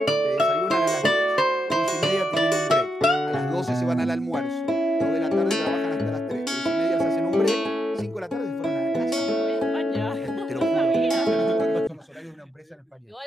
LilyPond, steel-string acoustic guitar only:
\new Staff \with { instrumentName = "Steel-string acoustic guitar" } { \time 12/8 \key a \major \tempo 4. = 61 << { r8 fis'8 e'16 fis'16 fis'4 e'16 fis'8. e'16 fis'16 fis'2 | r8 cis'8 e'8 cis'8 g16 a16 cis'4 b16 cis'16 e'8 cis'8 g16 a16 cis'8 | r8 cis'8 e'8 b16 cis'16 a8 cis'4 cis'8 e'8 b16 cis'16 a8 cis'8 | } \\ { d4 r8 a4 r8 d4 r8 d8 cis8 b,8 | a,4 r8 e4 r8 a,4 r8 e4 r8 | a,4 r8 e4 r8 a,4 r8 e4 r8 | } >> }